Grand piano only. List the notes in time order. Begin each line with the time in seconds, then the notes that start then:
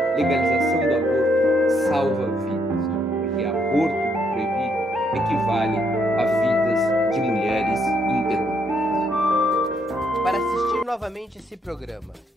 Already playing: G2 A#3 F4 A4 A#4
0.00 C5
0.20 F2
0.40 A#3
0.60 D#4
0.81 A#3
1.02 G4
1.23 A#3
1.44 D#4
1.64 A#3
1.85 G2
2.06 G3
2.27 E4
2.49 G3
2.70 F2
2.93 G3
3.12 G4
3.33 G3
3.54 A4
3.73 G3
3.94 G4
4.14 G3
4.32 G4
4.52 C5
4.74 A#4
4.93 C5
5.13 A1
5.31 G3
5.51 E4
5.72 G3
5.93 A4
6.13 G3
6.32 E4
6.51 G3
6.71 E4
6.89 C5
7.07 A#4
7.29 C5
7.48 C2
7.68 G3
7.87 D#4
8.06 G3
8.25 A4
8.47 G3
8.69 D#4
8.91 G3
9.11 D#4
9.31 C5
9.52 A#4
9.71 C5
9.90 C2
10.12 A#3
10.32 F4
10.53 A#3
10.71 A4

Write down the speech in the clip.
Legalização do aborto salva vidas, porque aborto proibido equivale a vidas de mulheres interrompidas. Para assistir novamente esse programa